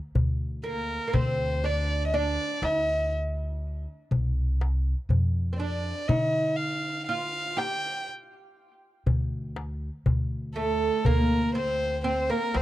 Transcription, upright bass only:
0.15 D2
1.14 D2
2.62 D2
4.11 C2
5.09 F2
6.09 D3
9.06 D2
10.06 D2
11.06 D2
12.55 D2

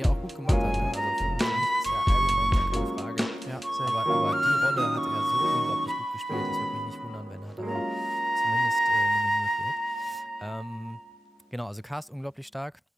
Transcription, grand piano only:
Already playing: D#3 F#3 A#3 C#4 E4 F4
0.49 F#3 G#3 A#3 C#4
0.53 F4
2.72 F#3 G#3 A#3 C#4
2.76 F4
4.06 D#3 F#3 A#3 C#4
4.10 F4
4.75 D#3 F#3 A#3 C#4
4.80 D#4
5.40 D#3 F#3 A#3 C#4
5.45 D#4
6.29 D#3 G#3 B3 C#4
6.33 F#4
7.58 F#3
7.63 G#3 A#3
7.71 C#4
7.75 F4

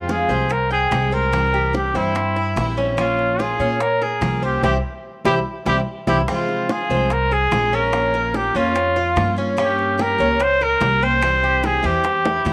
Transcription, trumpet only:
Already playing: F4
0.11 G#4
0.52 A#4
0.72 G#4
1.14 A#4
1.76 G4
1.96 E4
2.99 F4
3.41 G#4
3.82 A#4
4.03 G#4
4.45 G4
4.64 G4
5.26 G4
5.68 G4
6.09 G4
6.31 F4
6.72 G#4
7.13 A#4
7.33 G#4
7.75 A#4
8.36 G4
8.57 F4
9.61 G4
10.02 A#4
10.42 C5
10.63 A#4
11.04 C5
11.66 G#4
11.86 G4

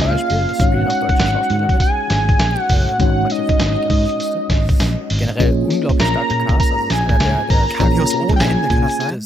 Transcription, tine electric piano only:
Already playing: A#3 C#4 F4 G#4 C#5
0.59 G#3 C#4 D#4 F#4 C#5
2.99 G#3 C#4 D#4 F#4 C#5
5.39 A#3 C#4 F4 G#4 C#5
7.79 A#3 C#4 F4 G#4 C#5

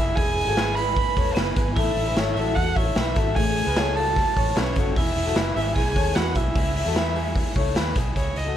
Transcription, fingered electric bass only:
Already playing: F#1
0.17 E1
0.47 G#1
1.17 E1
1.36 F#1
1.57 G#1
1.76 A1
1.95 A1
2.15 G#1
2.35 A1
2.56 E2
2.77 A1
2.96 B1
3.16 G#1
3.36 A1
3.67 C#2
4.37 A1
4.57 B1
4.76 F#1
4.96 E1
5.16 E1
5.36 F#1
5.56 G#1
5.75 B1
5.96 D#2
6.16 E2
6.36 B1
6.56 C#2
6.86 E2
7.56 C#2
7.76 D#2
7.96 B1
8.16 C#2
8.36 C#2

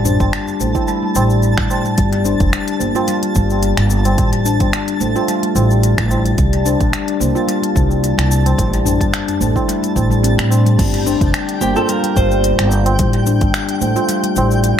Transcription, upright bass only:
Already playing: A1
0.20 G1
0.60 A1
1.15 A1
1.98 G1
2.40 F1
2.81 G1
3.36 G1
3.78 G1
4.18 A1
4.60 G1
5.01 A1
5.55 A1
5.98 A1
6.38 C2
6.81 A#1
7.21 C2
7.76 C2
8.18 C2
8.58 A1
9.01 G1
9.41 A1
9.96 A1
10.38 A2
10.79 G1
11.21 F1
11.62 G1
12.16 G1
12.58 G1
12.99 A1
13.41 G1
13.81 A1
14.36 A1

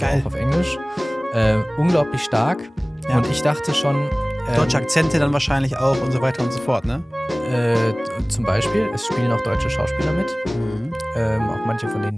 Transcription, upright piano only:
0.52 C4 C#4 F4 G#4
0.97 C4 C#4 F4 G#4
1.87 A#3 D4 F4 G#4
2.32 A#3 D4 F4 G#4
3.21 A#3 C#4 D#4 F#4
3.68 A#3 C#4 D#4 F#4
4.56 G#3 C4 D#4 F#4
5.01 G#3 C4 D#4 F#4
5.93 A#3 C4 C#4 F4
6.40 A#3 C4 C#4 F4
7.29 A#3 C#4 D#4 F#4
7.74 A#3 C#4 D#4 F#4
8.64 G#3 C4 D#4 F#4
9.09 G#3 C4 D#4 F#4
9.99 G#3 C4 C#4 F4
10.44 G#3 A#3 D4 F4
11.37 F3 A#3 D#4 F4
11.83 F3 A#3 D#4 F4

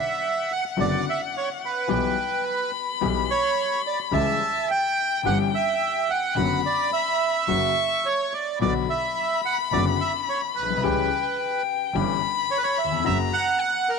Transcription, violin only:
Already playing: F#5
1.90 G5
2.44 B5
4.14 A5
4.68 G5
6.36 B5
7.48 C#6
8.60 B5
10.83 G5
11.39 G5
11.95 B5
13.06 A#5
13.60 F#5

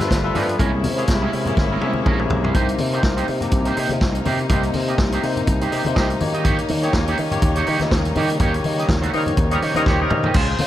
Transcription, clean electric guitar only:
0.09 muted clean electric guitar stroke
0.23 muted clean electric guitar stroke
0.34 F3 B3 E4 A4
0.47 muted clean electric guitar stroke
0.58 G#3 C#4 E4 A#4
0.73 muted clean electric guitar stroke
0.83 muted clean electric guitar stroke
0.97 G#3 C#4 E4 C5
1.08 muted clean electric guitar stroke
1.21 G#3 C#4 E4 A#4
1.32 muted clean electric guitar stroke
1.46 muted clean electric guitar stroke
1.57 muted clean electric guitar stroke
1.70 G#3 C#4 E4 A#4
1.81 G#3 C#4 E4 A#4
1.95 muted clean electric guitar stroke
2.06 G#3 C#4 E4 A#4
2.20 muted clean electric guitar stroke
2.30 muted clean electric guitar stroke
2.43 G#3 C#4 E4 C5
2.54 A#3 D#4 G4 C5
2.68 muted clean electric guitar stroke
2.79 muted clean electric guitar stroke
2.92 A#3 D#4 G4 C5
3.03 muted clean electric guitar stroke
3.16 A#3 D#4 G4 C5
3.27 muted clean electric guitar stroke
3.41 muted clean electric guitar stroke
3.52 muted clean electric guitar stroke
3.65 A#3 D#4 G4 C5
3.76 A#3 D#4 G4 C5
3.90 muted clean electric guitar stroke
4.01 muted clean electric guitar stroke
4.15 muted clean electric guitar stroke
4.25 A#3 D#4 G4 C5
4.39 muted clean electric guitar stroke
4.49 A#3 D#4 G4 C5
4.63 muted clean electric guitar stroke
4.74 muted clean electric guitar stroke
4.88 A#3 D#4 G4 D#5
4.98 muted clean electric guitar stroke
5.13 A#3 D#4 G4 C5
5.23 muted clean electric guitar stroke
5.37 muted clean electric guitar stroke
5.47 muted clean electric guitar stroke
5.61 A#3 D#4 G4 C5
5.71 A#3 D#4 G4 C5
5.85 muted clean electric guitar stroke
5.95 A#3 D#4 G4 C5
6.09 muted clean electric guitar stroke
6.19 muted clean electric guitar stroke
6.33 A#3 D#4 G4 D#5
6.44 A#3 D#4 G4 C#5
6.58 muted clean electric guitar stroke
6.69 muted clean electric guitar stroke
6.82 A#3 D#4 G4 C#5
7.08 A#3 D#4 G4 C#5
7.18 muted clean electric guitar stroke
7.32 muted clean electric guitar stroke
7.42 muted clean electric guitar stroke
7.56 A#3 D#4 G4 C#5
7.67 A#3 D#4 G4 C#5
7.80 muted clean electric guitar stroke
7.91 muted clean electric guitar stroke
8.06 muted clean electric guitar stroke
8.16 A#3 D#4 G4 C#5
8.30 muted clean electric guitar stroke
8.40 A#3 D#4 G4 C#5
8.54 muted clean electric guitar stroke
8.64 muted clean electric guitar stroke
8.78 A#3 D#4 G4 D#5
8.88 muted clean electric guitar stroke
9.01 A#3 D#4 G4 C#5
9.12 muted clean electric guitar stroke
9.26 muted clean electric guitar stroke
9.37 muted clean electric guitar stroke
9.51 A#3 D#4 G4 C#5
9.62 A#3 D#4 G4 C#5
9.76 muted clean electric guitar stroke
9.86 A#3 D#4 G4 C#5
10.00 muted clean electric guitar stroke
10.11 muted clean electric guitar stroke
10.24 A#3 D#4 G4 D#5
10.35 G#3 C#4 F4 C5
10.48 muted clean electric guitar stroke
10.59 muted clean electric guitar stroke

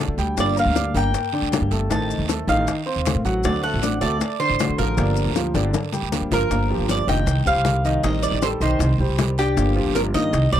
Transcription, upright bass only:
0.08 D3
0.18 D2
0.37 G1
0.66 D2
0.94 G1
1.42 D2
1.61 G2
1.71 G1
1.90 A1
2.19 D#2
2.47 A1
2.96 D#2
3.15 A2
3.25 A1
3.44 D2
3.74 A1
4.02 D2
4.50 A1
4.69 D3
4.79 A1
4.97 G1
5.26 D2
5.54 G1
6.03 D2
6.21 G2
6.31 G1
6.50 G1
6.78 G1
7.07 F1
7.26 C2
7.46 C2
7.55 C2
8.03 A1
8.32 A1
8.61 B1
8.79 C2
8.98 C2
9.08 C2
9.57 G1
9.85 G1
10.14 G2
10.33 C2
10.52 C2

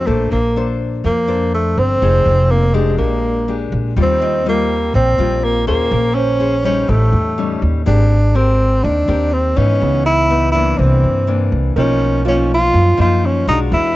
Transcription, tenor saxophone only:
0.07 A3
0.32 A#3
1.06 A#3
1.54 A3
1.79 C4
2.51 A#3
2.75 G#3
2.99 A#3
4.02 C4
4.49 A#3
4.95 C4
5.44 A#3
5.68 A#3
6.15 C#4
6.65 C#4
6.90 A3
7.87 D4
8.36 C4
8.84 D4
9.33 C4
9.57 C#4
10.06 E4
10.52 E4
10.78 C4
11.79 C#4
12.28 C#4
12.54 F4
13.01 F4
13.25 C#4
13.49 D#4
13.74 E4

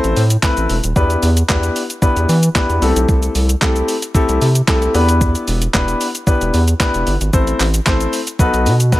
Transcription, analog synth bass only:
0.04 A1
0.17 A2
0.57 A1
0.70 E1
0.84 D#1
0.96 E2
1.23 E2
1.50 E2
2.16 E2
2.29 E3
2.69 E2
2.82 C2
2.96 B1
3.08 C2
3.35 C2
3.62 C2
4.29 C2
4.41 C3
4.68 C2
4.95 E2
5.48 E1
5.74 E1
6.42 E1
6.54 E2
6.95 E1
7.07 G1
7.21 G#1
7.33 A1
7.60 A1
7.87 A1
8.39 B1
8.53 B1
8.66 B2

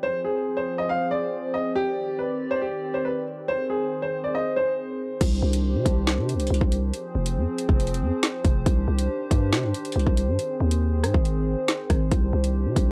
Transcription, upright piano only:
0.03 C5
0.25 G#4
0.57 C5
0.78 D#5
0.89 F5
1.11 D5
1.54 D#5
1.75 G4
2.19 B4
2.51 C5
2.62 G4
2.94 C5
3.05 B4
3.48 C5
3.70 G#4
4.02 C5
4.24 D5
4.35 D#5
4.56 C5

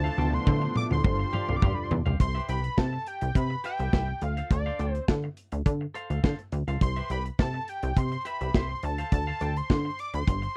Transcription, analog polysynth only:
0.18 B3 E4 F4 A4
1.04 D4 F4 A4 C5
1.33 D4 F4 A4 D5

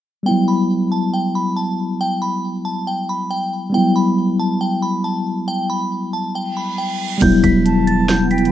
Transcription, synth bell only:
0.26 G5
0.48 B5
0.92 A5
1.13 G5
1.35 B5
1.56 A5
2.01 G5
2.22 B5
2.65 A5
2.87 G5
3.09 B5
3.31 G5
3.74 G5
3.96 B5
4.39 A5
4.61 G5
4.82 B5
5.04 A5
5.48 G5
5.70 B5
6.13 A5
6.35 G5
6.57 B5
6.78 G5
7.22 G6
7.44 B6
7.87 A6
8.09 G6
8.31 B6

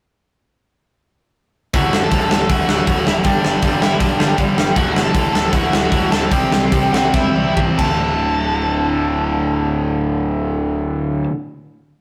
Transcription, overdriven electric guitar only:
1.74 D2 A2 D3
1.93 D2 A2 D3
2.12 D2 A2 D3
2.31 D2 A2 D3
2.50 D2 A2 D3
2.68 D2 A2 D3
2.87 D2 A2 D3
3.07 D2 A2 D3
3.25 G2 D3 G3
3.44 G2 D3 G3
3.62 G2 D3 G3
3.81 G2 D3 G3
3.99 G2 D3 G3
4.19 G2 D3 G3
4.38 G2 D3 G3
4.57 G2 D3 G3
4.76 D2 A2 D3
4.95 D2 A2 D3
5.14 D2 A2 D3
5.34 D2 A2 D3
5.53 D2 A2 D3
5.73 D2 A2 D3
5.93 D2 A2 D3
6.12 D2 A2 D3
6.31 C3 G3 C4
6.51 C3 G3 C4
6.72 C3 G3 C4
6.93 C3 G3 C4
7.14 C3 G3 C4
7.35 C3 G3 C4
7.57 C3 G3 C4
7.79 D2 A2 D3

